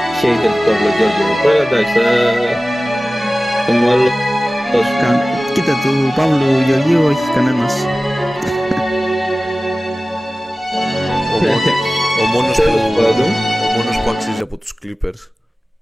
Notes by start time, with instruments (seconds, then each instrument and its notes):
Already playing: double bass section E2, viola section D4 E4, cello section E4, violin section F#5 A5
0.32 cello section G#4, violin section E5 G#5
0.68 cello section F#4
1.03 cello section G#4
1.22 cello section B4
1.39 cello section C#5
1.58 cello section D5
1.74 double bass section B1, viola section G#3 G#4, cello section E5, violin section G#5 B5
2.11 viola section B4, violin section F#5
2.46 viola section B3, cello section D5, violin section E5 G#5
2.84 viola section A3, violin section G#5
3.21 viola section G#3, cello section C#5
3.57 cello section D5
3.91 double bass section C#2, viola section G#3 G#4, cello section B4, violin section G#5
4.47 cello section D5
4.64 viola section B3 G#4, cello section C#5, violin section F5 G#5
5.20 cello section A4
5.35 double bass section F1, viola section C#4, cello section G#4, violin section G#5 C#6
5.72 viola section D4
6.07 double bass section F#1, cello section C#4, viola section C#4 A4, violin section F#5 A5
6.44 violin section E5
6.80 double bass section B1, viola section B3 G#4, cello section D4, violin section D5 B5
7.18 cello section E4
7.38 cello section D4
7.56 double bass section C#2, viola section G#3 G#4, cello section F4, violin section C#5 B5
7.77 cello section F#4
7.95 cello section G#4
8.17 cello section F4
8.35 double bass section F#2, viola section A3 F#4, cello section F#4, violin section C#5 A5
10.55 violin section F#5
10.73 double bass section F#1, cello section F#2, viola section A3 A4, violin section C#5
10.92 viola section C#4 F#4
11.10 viola section A3 A4, violin section B4 A5
11.28 viola section C#4 F#4
11.45 double bass section F#1, cello section F#2, viola section A3 A4, violin section A4 B5
11.63 viola section C#4 F#4
11.81 viola section A3 A4, violin section C#6
11.99 viola section C#4 F#4
12.18 double bass section F#1, cello section F#2, viola section A3 A4, violin section C#5 A5
12.36 viola section C#4 F#4
12.54 viola section A3 A4, violin section G#5
12.72 viola section C#4 F#4
12.91 double bass section A1, cello section A2, viola section A3 F#4, violin section B4 F#5
13.09 viola section C#4 A4
13.27 viola section A3 F#4, violin section A4
13.45 viola section C#4 A4
13.62 double bass section A1, cello section A2, viola section A3 F#4
13.80 viola section C#4 A4
13.98 viola section A3 F#4
14.16 viola section C#4 A4
14.34 double bass section A1, viola section A3 F#4, violin section C#5